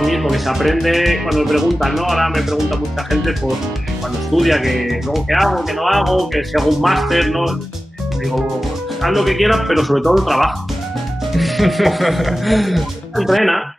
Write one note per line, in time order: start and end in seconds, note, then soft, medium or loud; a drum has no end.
0.00 0.25 D#2 loud
0.00 0.75 D#3 medium
0.00 0.25 D#3 medium
0.00 0.16 A#3 medium
0.00 0.84 C#4 medium
0.00 0.15 C#4 loud
0.00 0.77 D#4 medium
0.00 0.84 F4 medium
0.00 0.85 G4 medium
0.00 0.15 G4 medium
0.00 0.77 D#5 loud
0.00 ride bell medium
0.04 shekere medium
0.17 muted clean electric guitar stroke medium
0.27 0.40 C#2 medium
0.27 0.51 G#3 medium
0.27 0.51 F5 medium
0.27 muted clean electric guitar stroke soft
0.27 snare medium
0.27 ride bell soft
0.27 shekere soft
0.43 muted clean electric guitar stroke medium
0.43 shekere medium
0.54 0.66 D#2 loud
0.54 0.76 G3 medium
0.54 0.70 A#3 medium
0.54 0.71 C#4 loud
0.54 0.71 G4 loud
0.54 1.02 G5 medium
0.54 snare soft
0.54 ride bell medium
0.54 shekere medium
0.68 kick medium
0.80 0.91 D#2 loud
0.80 0.92 D#3 medium
0.80 muted clean electric guitar stroke soft
0.80 snare soft
0.80 ride bell medium
0.80 shekere soft
0.94 1.04 C#3 medium
0.94 muted clean electric guitar stroke soft
0.94 ride bell medium
0.94 shekere medium
1.04 1.39 G#1 loud
1.04 1.22 D#3 medium
1.04 1.28 F#3 loud
1.04 1.22 B3 medium
1.04 1.11 D#4 medium
1.04 1.22 D#4 medium
1.04 1.12 F#4 loud
1.04 1.22 F#4 medium
1.04 kick medium
1.04 ride bell medium
1.04 shekere medium
1.18 1.70 B3 medium
1.18 1.71 D#4 medium
1.18 1.71 G#4 loud
1.31 1.53 D#3 medium
1.31 muted clean electric guitar stroke soft
1.31 kick medium
1.31 snare soft
1.31 ride bell medium
1.31 shekere medium
1.44 1.66 G#2 medium
1.44 1.56 B3 medium
1.44 1.57 F#4 medium
1.44 muted clean electric guitar stroke medium
1.44 snare medium
1.44 shekere soft
1.57 1.79 B2 medium
1.57 1.70 D#3 medium
1.57 1.69 B3 medium
1.57 1.69 D#4 medium
1.57 1.69 F#4 medium
1.57 ride bell medium
1.57 shekere medium
1.70 1.81 G#1 medium
1.70 muted clean electric guitar stroke soft
1.70 kick medium
1.82 1.96 D#3 medium
1.82 2.04 F#3 medium
1.82 1.96 B3 loud
1.82 1.96 D#4 loud
1.82 1.95 F#4 loud
1.82 kick medium
1.82 ride bell medium
1.82 shekere soft
1.96 2.06 G#1 loud
1.96 muted clean electric guitar stroke medium
1.96 ride bell medium
1.96 shekere medium
2.07 2.29 D#2 loud
2.07 2.30 D#3 medium
2.07 2.21 A#3 medium
2.07 2.21 C#4 medium
2.07 2.20 G4 loud
2.07 ride bell medium
2.07 shekere medium
2.21 muted clean electric guitar stroke medium
2.33 2.45 C#2 medium
2.33 2.56 G#3 medium
2.33 muted clean electric guitar stroke soft
2.33 snare medium
2.33 ride bell medium
2.33 shekere soft
2.47 muted clean electric guitar stroke soft
2.47 shekere medium
2.58 2.70 D#2 loud
2.58 2.82 G3 medium
2.58 2.75 A#3 medium
2.58 2.72 C#4 loud
2.58 2.73 F4 medium
2.58 2.75 G4 loud
2.58 2.73 G4 loud
2.58 muted clean electric guitar stroke medium
2.58 ride bell medium
2.58 shekere loud
2.73 kick medium
2.85 2.96 D#2 medium
2.85 2.96 D#3 medium
2.85 2.98 C#4 medium
2.85 2.98 F4 medium
2.85 2.99 A#4 loud
2.85 muted clean electric guitar stroke soft
2.85 ride bell medium
2.85 shekere soft
2.98 3.09 C#3 medium
2.98 muted clean electric guitar stroke soft
2.98 ride bell medium
2.98 shekere medium
3.09 3.44 G#1 medium
3.09 3.26 D#3 medium
3.09 3.32 F#3 loud
3.09 3.23 B3 medium
3.09 3.26 B3 loud
3.09 3.24 D#4 medium
3.09 3.26 D#4 medium
3.09 3.24 F#4 loud
3.09 3.27 F#4 loud
3.09 kick medium
3.09 ride bell medium
3.09 shekere medium
3.24 kick medium
3.24 snare soft
3.36 3.58 D#3 medium
3.36 3.42 D#4 loud
3.36 3.43 G#4 loud
3.36 muted clean electric guitar stroke soft
3.36 kick medium
3.36 ride bell medium
3.36 shekere medium
3.48 3.71 G#2 medium
3.48 3.60 B3 medium
3.48 3.55 D#4 loud
3.48 3.60 D#4 medium
3.48 3.61 F#4 medium
3.48 3.56 G#4 medium
3.48 snare medium
3.48 ride bell medium
3.48 shekere soft
3.61 3.84 B2 medium
3.61 3.75 D#3 medium
3.61 3.75 B3 loud
3.61 3.74 B3 medium
3.61 3.75 D#4 loud
3.61 3.74 D#4 medium
3.61 3.74 F#4 medium
3.61 3.76 G#4 loud
3.61 ride bell soft
3.61 shekere medium
3.75 3.86 G#1 medium
3.75 muted clean electric guitar stroke soft
3.75 kick medium
3.87 4.00 D#3 loud
3.87 4.09 F#3 medium
3.87 4.13 B3 medium
3.87 4.01 B3 loud
3.87 4.00 D#4 loud
3.87 4.13 D#4 medium
3.87 4.13 F#4 loud
3.87 muted fingered electric bass stroke soft
3.87 kick medium
3.87 open hi-hat medium
3.87 shekere soft
4.01 4.11 G#1 medium
4.01 muted clean electric guitar stroke soft
4.01 ride bell medium
4.01 shekere medium
4.13 4.35 D#2 loud
4.13 4.35 D#3 medium
4.13 4.26 A#3 medium
4.13 4.95 C#4 medium
4.13 4.26 C#4 medium
4.13 4.96 F4 medium
4.13 4.25 G4 loud
4.13 4.96 G4 loud
4.13 ride bell soft
4.13 shekere medium
4.26 muted clean electric guitar stroke soft
4.38 4.50 C#2 medium
4.38 4.61 G#3 medium
4.38 muted clean electric guitar stroke soft
4.38 snare medium
4.38 ride bell medium
4.38 shekere soft
4.51 muted fingered electric bass stroke soft
4.51 muted clean electric guitar stroke soft
4.51 shekere medium
4.63 4.75 D#2 loud
4.63 4.86 G3 medium
4.63 4.81 A#3 loud
4.63 4.81 C#4 loud
4.63 4.81 G4 loud
4.63 snare medium
4.63 shekere medium
4.89 5.01 D#2 medium
4.89 muted clean electric guitar stroke soft
4.89 mid tom medium
4.89 shekere soft
5.02 5.14 C#3 medium
5.02 muted clean electric guitar stroke soft
5.02 floor tom medium
5.02 shekere medium
5.15 5.27 C#2 medium
5.15 5.38 C#3 medium
5.15 kick medium
5.15 closed hi-hat medium
5.15 shekere medium
5.29 5.51 C#2 medium
5.40 5.64 F#3 medium
5.40 5.54 E4 medium
5.40 snare soft
5.40 closed hi-hat medium
5.40 shekere medium
5.54 5.66 F#4 medium
5.54 snare soft
5.54 shekere soft
5.66 5.89 E3 medium
5.66 5.80 G#4 medium
5.66 closed hi-hat medium
5.66 shekere medium
5.77 5.80 A#4 medium
5.81 6.56 B4 medium
5.92 6.14 C#2 medium
5.92 6.65 E3 soft
5.92 6.66 F#3 soft
5.92 6.15 F#3 medium
5.92 6.66 B3 soft
5.92 6.66 D#4 medium
5.92 closed hi-hat medium
5.92 shekere soft
6.06 kick medium
6.06 closed hi-hat medium
6.06 shekere medium
6.19 6.30 E3 medium
6.19 closed hi-hat medium
6.19 shekere medium
6.32 6.54 D#3 medium
6.32 kick medium
6.44 6.78 G#1 medium
6.44 closed hi-hat soft
6.44 shekere soft
6.58 6.83 B4 medium
6.58 kick medium
6.58 snare medium
6.58 closed hi-hat soft
6.58 shekere medium
6.69 6.93 E3 soft
6.69 6.93 F#3 soft
6.69 6.93 B3 soft
6.69 6.93 D#4 medium
6.69 closed hi-hat medium
6.69 shekere medium
6.83 6.94 C#3 medium
6.83 6.96 G#4 medium
6.83 snare medium
6.95 7.18 C#2 medium
6.95 7.46 G#4 medium
6.95 kick medium
6.95 closed hi-hat medium
6.95 shekere soft
7.09 7.20 D#3 medium
7.09 snare medium
7.09 shekere medium
7.21 7.44 C#3 medium
7.21 7.56 E3 medium
7.21 7.57 F#3 medium
7.21 7.57 B3 soft
7.21 7.57 D#4 medium
7.21 kick medium
7.21 closed hi-hat medium
7.21 shekere medium
7.34 7.57 C#3 medium
7.47 7.70 F#3 medium
7.47 closed hi-hat medium
7.47 shekere medium
7.61 closed hi-hat soft
7.61 shekere soft
7.73 7.95 E3 medium
7.73 closed hi-hat medium
7.73 shekere medium
7.98 8.10 C#2 medium
7.98 8.21 F#3 medium
7.98 8.12 C#5 medium
7.98 closed hi-hat soft
7.98 shekere soft
8.12 8.23 C#3 medium
8.12 8.38 B4 medium
8.12 kick medium
8.12 shekere medium
8.23 8.46 C#3 medium
8.23 8.36 E3 medium
8.23 snare soft
8.23 closed hi-hat medium
8.23 shekere medium
8.37 8.60 D#3 medium
8.37 8.39 G4 medium
8.37 kick medium
8.41 8.64 G#4 loud
8.49 8.74 E3 soft
8.49 8.74 F#3 soft
8.49 8.74 B3 soft
8.49 8.74 D#4 medium
8.49 snare soft
8.49 closed hi-hat soft
8.49 shekere soft
8.63 8.86 C#3 medium
8.63 8.76 B4 medium
8.63 kick medium
8.63 snare medium
8.63 shekere medium
8.75 9.02 B4 medium
8.75 closed hi-hat medium
8.75 shekere medium
8.89 9.11 E3 medium
8.89 snare medium
9.01 9.13 C#3 medium
9.01 9.53 B4 medium
9.01 kick medium
9.01 closed hi-hat medium
9.01 shekere soft
9.14 9.25 C#3 medium
9.14 9.25 D#3 medium
9.14 snare medium
9.14 shekere medium
9.26 9.39 B1 medium
9.26 9.49 C#3 medium
9.26 kick medium
9.26 closed hi-hat medium
9.26 shekere medium
9.39 9.62 B1 medium
9.52 11.32 D#3 medium
9.52 9.75 F#3 medium
9.52 11.32 G#3 soft
9.52 11.33 A3 soft
9.52 9.78 C#4 medium
9.52 9.79 A4 medium
9.52 closed hi-hat medium
9.52 shekere medium
9.65 shekere soft
9.77 10.01 E3 medium
9.77 closed hi-hat medium
9.77 shekere medium
10.03 10.26 B1 medium
10.03 10.27 F#3 medium
10.03 closed hi-hat medium
10.03 shekere soft
10.17 kick medium
10.17 snare soft
10.17 closed hi-hat medium
10.17 shekere medium
10.29 10.42 E3 medium
10.29 snare soft
10.29 closed hi-hat medium
10.29 shekere medium
10.43 10.67 D#3 medium
10.43 kick medium
10.54 10.89 F#2 medium
10.54 closed hi-hat medium
10.54 shekere soft
10.69 10.92 C#3 medium
10.69 kick medium
10.69 snare medium
10.69 closed hi-hat medium
10.69 shekere medium
10.78 10.82 F5 medium
10.78 snare soft
10.78 closed hi-hat medium
10.78 shekere medium
10.83 10.95 F#5 loud
10.94 11.05 B2 medium
10.94 11.18 E3 medium
10.94 11.07 G#5 medium
10.94 snare medium
11.06 11.29 B1 medium
11.06 11.21 F#5 medium
11.06 kick medium
11.06 closed hi-hat soft
11.06 shekere soft
11.20 11.32 D#3 medium
11.20 11.33 D#5 medium
11.20 snare medium
11.20 shekere medium
11.32 11.56 C#3 medium
11.32 13.36 D#3 medium
11.32 13.36 G#3 medium
11.32 13.37 A3 soft
11.32 13.37 C#4 medium
11.32 11.47 C#5 medium
11.32 kick medium
11.32 closed hi-hat medium
11.32 shekere medium
11.46 11.69 B2 medium
11.46 11.59 D#5 medium
11.59 11.82 F#3 medium
11.59 12.59 F#4 medium
11.59 12.60 D#5 medium
11.59 kick medium
11.59 closed hi-hat soft
11.59 shekere medium
11.72 closed hi-hat soft
11.72 shekere soft
11.85 12.08 E3 medium
11.85 closed hi-hat medium
11.85 shekere medium
11.99 snare medium
12.10 12.22 B1 medium
12.10 12.34 F#3 medium
12.10 open hi-hat medium
12.10 shekere soft
12.24 12.35 B2 medium
12.24 kick medium
12.24 shekere medium
12.36 12.59 B2 medium
12.36 12.49 E3 medium
12.36 closed hi-hat medium
12.36 shekere medium
12.51 12.74 D#3 medium
12.51 kick medium
12.63 snare soft
12.63 closed hi-hat soft
12.63 shekere soft
12.77 12.99 C#3 medium
12.77 kick medium
12.77 snare medium
12.77 shekere medium
12.89 snare soft
12.89 closed hi-hat medium
12.89 shekere medium
13.03 13.25 E3 medium
13.15 13.26 B2 medium
13.15 closed hi-hat medium
13.15 shekere soft
13.27 13.38 B2 medium
13.27 13.38 D#3 medium
13.27 snare medium
13.27 shekere medium